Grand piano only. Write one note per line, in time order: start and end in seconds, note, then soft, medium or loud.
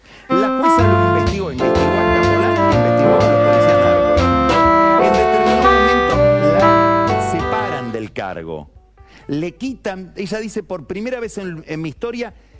1.59 2.20 F3 medium
1.59 2.21 D4 soft
1.59 2.21 G4 soft
1.59 2.21 A4 medium
1.59 2.21 C5 medium
3.04 3.19 D3 medium
3.04 3.19 G3 medium
3.04 3.19 C4 soft
3.04 3.19 F4 medium
3.04 3.19 A4 medium
4.97 5.12 F#3 medium
4.97 5.12 B3 medium
4.97 5.12 E4 medium
4.97 5.12 A4 medium
4.97 5.12 C5 medium
7.07 7.81 B2 soft
7.07 7.81 G3 soft
7.07 7.81 E4 soft
7.07 7.81 A4 soft
7.07 7.81 B4 medium